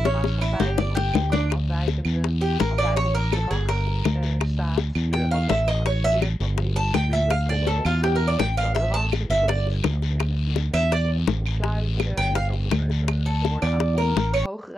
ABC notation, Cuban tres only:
X:1
M:4/4
L:1/8
Q:1/4=166
K:Gdor
V:1 name="Cuban tres"
^C2 E G d G2 D | z4 z G B d | ^c B A ^G B4 | z4 g f e _e |
^c e z3 a g e | f d A F (3G B d g f | e a z e d z3 | z3 e d z3 |
z3 g f z3 | [K:Aphr] z A2 d2 B2 ^c |]